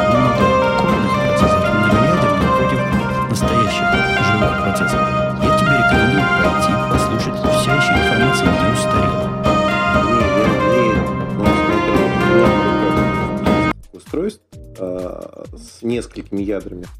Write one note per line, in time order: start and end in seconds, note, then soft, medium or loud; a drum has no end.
0.00 3.40 C3 medium
0.00 3.40 G3 medium
0.00 0.11 D#4 medium
0.00 0.13 D#5 medium
0.00 0.16 D#5 medium
0.11 0.24 D4 medium
0.11 0.21 D5 medium
0.15 0.26 D5 medium
0.15 frame drum medium
0.21 0.27 D#5 medium
0.25 0.35 D4 medium
0.25 0.33 D5 medium
0.25 0.40 D5 medium
0.35 0.64 C4 medium
0.40 0.65 C5 medium
0.40 0.87 C5 medium
0.40 riq medium
0.40 frame drum medium
0.62 0.91 A#3 medium
0.62 0.89 A#4 medium
0.88 1.14 C4 medium
0.88 0.98 F4 medium
0.88 0.97 A4 medium
0.88 1.14 C5 medium
0.88 1.43 C5 medium
0.88 riq medium
0.88 frame drum medium
1.14 1.39 D4 medium
1.14 1.40 D5 loud
1.14 frame drum medium
1.40 1.65 D#4 medium
1.40 1.65 D#5 loud
1.40 1.67 D#5 medium
1.40 riq medium
1.40 frame drum medium
1.64 1.91 F4 medium
1.64 1.89 F5 medium
1.64 1.93 F5 medium
1.89 2.17 D#4 medium
1.89 2.15 D#5 medium
1.89 riq medium
1.89 frame drum medium
2.14 2.41 D4 medium
2.14 2.41 D5 medium
2.14 frame drum medium
2.40 2.78 C4 medium
2.40 2.80 C5 medium
2.40 riq medium
2.40 frame drum medium
2.79 2.91 D5 medium
2.91 3.00 C5 medium
2.91 riq medium
2.91 frame drum medium
3.00 3.09 A#4 medium
3.09 3.18 C5 medium
3.17 riq soft
3.17 frame drum medium
3.41 7.43 C3 medium
3.41 7.43 G3 medium
3.41 3.67 D#4 medium
3.41 3.65 D#5 medium
3.41 frame drum medium
3.45 3.71 D#5 medium
3.66 3.92 F4 medium
3.66 3.95 F5 medium
3.66 frame drum soft
3.71 3.94 F5 medium
3.92 4.17 G4 medium
3.92 4.43 G5 medium
3.92 4.17 G5 loud
3.92 frame drum medium
4.17 4.41 F4 medium
4.17 4.42 F5 medium
4.17 frame drum medium
4.42 4.52 D#5 medium
4.42 frame drum medium
4.52 4.60 F5 medium
4.58 4.66 D#5 medium
4.64 4.74 F5 medium
4.64 frame drum soft
4.74 4.82 D#5 medium
4.80 4.90 F5 medium
4.90 5.15 D#4 medium
4.90 5.17 D#5 medium
4.90 5.16 D#5 medium
4.90 frame drum medium
5.19 frame drum medium
5.41 5.94 D#4 medium
5.41 5.67 D#5 medium
5.41 5.70 D#5 medium
5.41 frame drum medium
5.67 5.93 F5 medium
5.67 5.92 F5 medium
5.67 frame drum soft
5.91 6.17 G4 medium
5.91 6.01 C5 medium
5.91 5.99 D#5 medium
5.91 6.18 G5 loud
5.91 6.40 G5 medium
5.91 frame drum medium
6.18 6.44 F4 medium
6.18 6.45 F5 medium
6.18 frame drum medium
6.43 6.94 D#4 medium
6.43 6.51 C5 medium
6.43 7.15 D#5 medium
6.43 frame drum medium
6.94 7.18 F4 medium
6.94 frame drum medium
7.19 frame drum medium
7.44 11.43 C3 medium
7.44 11.43 G3 medium
7.44 7.69 D#4 medium
7.44 7.70 D#5 medium
7.44 7.71 D#5 medium
7.44 frame drum medium
7.69 7.92 F4 medium
7.69 7.92 F5 medium
7.69 7.96 F5 medium
7.69 frame drum soft
7.93 8.20 G4 medium
7.93 8.22 G5 medium
7.93 8.23 G5 loud
7.93 frame drum medium
8.20 8.46 F4 medium
8.20 8.46 F5 medium
8.20 8.47 F5 loud
8.20 frame drum medium
8.45 8.95 D#4 medium
8.45 9.20 D#5 medium
8.45 9.17 D#5 medium
8.45 frame drum medium
8.71 frame drum soft
8.96 9.18 F4 medium
8.96 frame drum medium
9.21 frame drum medium
9.44 9.70 D#4 medium
9.44 9.53 C5 medium
9.44 9.68 D#5 loud
9.44 9.92 D#5 loud
9.44 frame drum medium
9.68 9.93 F4 medium
9.68 9.95 F5 loud
9.68 frame drum soft
9.94 10.20 D#4 medium
9.94 10.21 D#5 medium
9.94 10.19 D#5 medium
9.94 frame drum medium
10.20 10.43 D4 medium
10.20 10.46 D5 medium
10.20 10.48 D5 medium
10.20 frame drum medium
10.44 10.58 C4 medium
10.44 10.52 C5 medium
10.44 10.58 C5 medium
10.44 frame drum medium
10.50 10.61 D5 medium
10.59 10.93 C4 medium
10.59 10.93 C5 medium
10.59 10.96 C5 medium
10.95 frame drum medium
11.21 frame drum medium
11.43 13.72 C3 medium
11.43 11.71 D#3 medium
11.43 13.72 G3 medium
11.43 11.70 D#4 loud
11.43 11.54 D#4 medium
11.43 riq medium
11.43 frame drum loud
11.52 11.59 F4 medium
11.58 11.71 D#4 medium
11.70 11.97 F3 medium
11.70 11.94 F4 medium
11.70 11.96 F4 medium
11.70 frame drum soft
11.94 12.19 G3 medium
11.94 12.21 G4 loud
11.94 12.01 G4 medium
11.94 riq medium
11.94 frame drum medium
12.00 12.08 F4 medium
12.06 12.21 G4 medium
12.19 12.46 F3 medium
12.19 12.42 F4 medium
12.19 12.46 F4 loud
12.19 frame drum medium
12.43 13.17 D#3 medium
12.43 12.51 C4 medium
12.43 13.16 D#4 medium
12.43 13.20 D#4 medium
12.43 riq medium
12.43 frame drum medium
12.72 frame drum soft
12.96 riq medium
12.96 frame drum medium
13.21 frame drum medium
13.44 13.70 D#3 medium
13.44 13.72 D#4 medium
13.44 13.71 D#4 medium
13.44 riq medium
13.44 frame drum loud